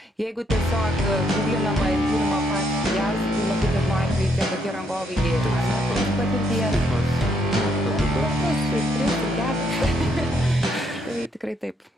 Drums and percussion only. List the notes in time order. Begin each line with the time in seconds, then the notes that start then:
0.50 kick, open hi-hat
0.98 kick, open hi-hat
1.28 snare, open hi-hat
1.76 kick, open hi-hat
2.06 open hi-hat
2.54 open hi-hat
2.84 snare, open hi-hat
3.32 open hi-hat
3.62 kick, open hi-hat
4.10 open hi-hat
4.39 snare, open hi-hat
4.88 open hi-hat
5.17 kick, open hi-hat
5.65 open hi-hat
5.95 snare, open hi-hat
6.43 open hi-hat
6.73 kick, open hi-hat
7.21 kick, open hi-hat
7.51 snare, open hi-hat
7.99 kick, open hi-hat
8.29 open hi-hat
8.76 open hi-hat
9.06 snare, open hi-hat
9.54 open hi-hat
9.83 kick, open hi-hat
10.31 open hi-hat
10.62 snare, open hi-hat
11.09 open hi-hat